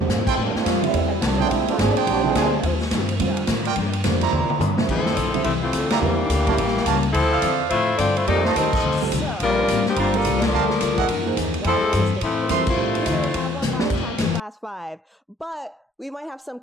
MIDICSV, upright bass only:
0, 0, Header, 1, 3, 480
1, 0, Start_track
1, 0, Key_signature, -1, "major"
1, 0, Tempo, 281822
1, 640, Time_signature, 4, 2, 24, 8
1, 24524, End_track
2, 0, Start_track
2, 0, Title_t, "Upright bass"
2, 0, Program_c, 0, 32
2, 137, Note_on_c, 0, 44, 70
2, 614, Note_off_c, 0, 44, 0
2, 637, Note_on_c, 0, 45, 81
2, 914, Note_off_c, 0, 45, 0
2, 1115, Note_on_c, 0, 41, 84
2, 1584, Note_off_c, 0, 41, 0
2, 1595, Note_on_c, 0, 40, 79
2, 2064, Note_off_c, 0, 40, 0
2, 2073, Note_on_c, 0, 36, 84
2, 2543, Note_off_c, 0, 36, 0
2, 2565, Note_on_c, 0, 34, 76
2, 2839, Note_off_c, 0, 34, 0
2, 3040, Note_on_c, 0, 32, 93
2, 3317, Note_off_c, 0, 32, 0
2, 3519, Note_on_c, 0, 34, 85
2, 3987, Note_off_c, 0, 34, 0
2, 4001, Note_on_c, 0, 38, 81
2, 4462, Note_off_c, 0, 38, 0
2, 4472, Note_on_c, 0, 39, 81
2, 4944, Note_off_c, 0, 39, 0
2, 4957, Note_on_c, 0, 43, 94
2, 5427, Note_off_c, 0, 43, 0
2, 5440, Note_on_c, 0, 41, 79
2, 5908, Note_off_c, 0, 41, 0
2, 5920, Note_on_c, 0, 45, 89
2, 6389, Note_off_c, 0, 45, 0
2, 6399, Note_on_c, 0, 43, 80
2, 6869, Note_off_c, 0, 43, 0
2, 6881, Note_on_c, 0, 41, 89
2, 7350, Note_off_c, 0, 41, 0
2, 7363, Note_on_c, 0, 40, 80
2, 7636, Note_off_c, 0, 40, 0
2, 7825, Note_on_c, 0, 43, 81
2, 8302, Note_off_c, 0, 43, 0
2, 8320, Note_on_c, 0, 41, 78
2, 8784, Note_off_c, 0, 41, 0
2, 8795, Note_on_c, 0, 34, 87
2, 9267, Note_off_c, 0, 34, 0
2, 9274, Note_on_c, 0, 36, 81
2, 9747, Note_off_c, 0, 36, 0
2, 9756, Note_on_c, 0, 38, 72
2, 10228, Note_off_c, 0, 38, 0
2, 10239, Note_on_c, 0, 40, 72
2, 10704, Note_off_c, 0, 40, 0
2, 10715, Note_on_c, 0, 38, 87
2, 11188, Note_off_c, 0, 38, 0
2, 11204, Note_on_c, 0, 33, 87
2, 11664, Note_off_c, 0, 33, 0
2, 11675, Note_on_c, 0, 37, 82
2, 12148, Note_off_c, 0, 37, 0
2, 12160, Note_on_c, 0, 38, 78
2, 12631, Note_off_c, 0, 38, 0
2, 12637, Note_on_c, 0, 40, 86
2, 13110, Note_off_c, 0, 40, 0
2, 13127, Note_on_c, 0, 45, 82
2, 13589, Note_off_c, 0, 45, 0
2, 13599, Note_on_c, 0, 43, 79
2, 14070, Note_off_c, 0, 43, 0
2, 14093, Note_on_c, 0, 41, 82
2, 14558, Note_off_c, 0, 41, 0
2, 14571, Note_on_c, 0, 39, 84
2, 15037, Note_off_c, 0, 39, 0
2, 15044, Note_on_c, 0, 38, 85
2, 15513, Note_off_c, 0, 38, 0
2, 15527, Note_on_c, 0, 36, 76
2, 15804, Note_off_c, 0, 36, 0
2, 16003, Note_on_c, 0, 34, 78
2, 16472, Note_off_c, 0, 34, 0
2, 16485, Note_on_c, 0, 33, 88
2, 16763, Note_off_c, 0, 33, 0
2, 16973, Note_on_c, 0, 31, 83
2, 17433, Note_off_c, 0, 31, 0
2, 17443, Note_on_c, 0, 36, 75
2, 17912, Note_off_c, 0, 36, 0
2, 17937, Note_on_c, 0, 38, 83
2, 18389, Note_off_c, 0, 38, 0
2, 18399, Note_on_c, 0, 38, 85
2, 18869, Note_off_c, 0, 38, 0
2, 18881, Note_on_c, 0, 42, 83
2, 19349, Note_off_c, 0, 42, 0
2, 19356, Note_on_c, 0, 39, 76
2, 19822, Note_off_c, 0, 39, 0
2, 19833, Note_on_c, 0, 41, 80
2, 20114, Note_off_c, 0, 41, 0
2, 20320, Note_on_c, 0, 43, 92
2, 20787, Note_off_c, 0, 43, 0
2, 20799, Note_on_c, 0, 45, 81
2, 21266, Note_off_c, 0, 45, 0
2, 21281, Note_on_c, 0, 41, 79
2, 21747, Note_off_c, 0, 41, 0
2, 21766, Note_on_c, 0, 45, 81
2, 22229, Note_off_c, 0, 45, 0
2, 22240, Note_on_c, 0, 38, 87
2, 22705, Note_off_c, 0, 38, 0
2, 22719, Note_on_c, 0, 40, 84
2, 23184, Note_off_c, 0, 40, 0
2, 23202, Note_on_c, 0, 36, 79
2, 23475, Note_off_c, 0, 36, 0
2, 23676, Note_on_c, 0, 29, 75
2, 23952, Note_off_c, 0, 29, 0
2, 24150, Note_on_c, 0, 31, 79
2, 24428, Note_off_c, 0, 31, 0
2, 24524, End_track
3, 0, Start_track
3, 0, Title_t, "Muted upright bass strokes"
3, 939, Note_on_c, 9, 29, 40
3, 1109, Note_off_c, 9, 29, 0
3, 2848, Note_on_c, 9, 29, 40
3, 3018, Note_off_c, 9, 29, 0
3, 3331, Note_on_c, 9, 29, 41
3, 3501, Note_off_c, 9, 29, 0
3, 7646, Note_on_c, 9, 29, 40
3, 7816, Note_off_c, 9, 29, 0
3, 15825, Note_on_c, 9, 29, 38
3, 15995, Note_off_c, 9, 29, 0
3, 16800, Note_on_c, 9, 29, 37
3, 16971, Note_off_c, 9, 29, 0
3, 20121, Note_on_c, 9, 29, 44
3, 20292, Note_off_c, 9, 29, 0
3, 23495, Note_on_c, 9, 29, 39
3, 23665, Note_off_c, 9, 29, 0
3, 23980, Note_on_c, 9, 29, 36
3, 24150, Note_off_c, 9, 29, 0
3, 24465, Note_on_c, 9, 29, 37
3, 24524, Note_off_c, 9, 29, 0
3, 24524, End_track
0, 0, End_of_file